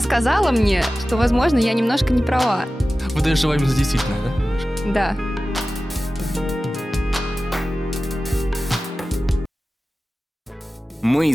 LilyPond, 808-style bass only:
\new Staff \with { instrumentName = "808-style bass" } { \clef bass \time 4/4 \key f \minor \tempo 4 = 76 c,8. c,8. c,8 r8 ees,8 r8 c,8 | f,,8. f,,16 f,,8 f,,2 f,,8~ | f,,16 r8 f,,4.~ f,,16 f,,8 r8 f,,8 | }